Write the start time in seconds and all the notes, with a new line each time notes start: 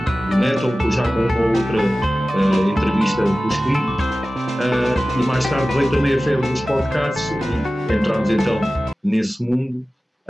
0.06 B1 B2 G3 E4 G4 B4 E6, kick, closed hi-hat
0.31 G4 D5, closed hi-hat
0.44 B2
0.56 G3 D6, snare, closed hi-hat
0.80 B1 A4 B4, kick, closed hi-hat
1.05 C2 C3 E4 B4 E6, kick, closed hi-hat
1.17 C2
1.29 G4 A4, kick, closed hi-hat
1.41 C2
1.54 G3 G4, snare, closed hi-hat
1.77 B1 A4 B4, open hi-hat
2.01 D2 D3 C4 C5 C6, kick, closed hi-hat
2.28 F#4 D5, closed hi-hat
2.40 D2, snare
2.51 A3 B5, snare, closed hi-hat
2.77 D3 G4 A4, kick, closed hi-hat
2.89 A4 A5
3.01 F#4 B4 C6, closed hi-hat
3.13 D2
3.25 A2 A4, snare, closed hi-hat
3.38 B5
3.49 D2 C4 F#4 C6, snare, closed hi-hat
3.62 snare
3.74 F#4 A4, closed hi-hat
3.87 C2 D6
3.98 C2 C3 C4 C5 E6, kick, snare
4.11 snare
4.23 E4 D5, snare
4.35 C3 G4, snare
4.47 A3, snare
4.60 snare
4.72 C2 A4 D6, snare
4.84 snare
4.95 C2 C3 G3 E4 G4 B4 C6, kick, snare
5.09 C2, snare
5.20 G4 A4, snare
5.33 C2, snare
5.45 G3 G4, snare
5.57 snare
5.69 C2 G4 B4, snare
5.82 snare
5.93 D2 D3 A4 C5, kick, crash
6.06 closed hi-hat
6.18 C4, closed hi-hat
6.41 D2 G3 A4, snare, closed hi-hat
6.66 C4 E5, open hi-hat
6.79 C2, kick, snare, closed hi-hat
6.91 G4 C5, closed hi-hat
7.04 closed hi-hat
7.15 A1 G3 A4, closed hi-hat
7.29 closed hi-hat
7.39 C4 B4, snare, closed hi-hat
7.53 D3, kick, snare, closed hi-hat
7.64 G3 F#4, open hi-hat
7.88 D2 D3 A4 C5, kick, closed hi-hat
8.01 closed hi-hat
8.14 C4, closed hi-hat
8.26 closed hi-hat
8.38 D2 G3 A4, snare, closed hi-hat
8.63 C4 E5, snare, open hi-hat
8.75 C2, kick, closed hi-hat
8.86 E4 C5, closed hi-hat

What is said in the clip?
do metal, já com uma ou outra uh, entrevista por escrito. Uh, e mais tarde veio também a febre dos podcasts e entramos então nesse mundo.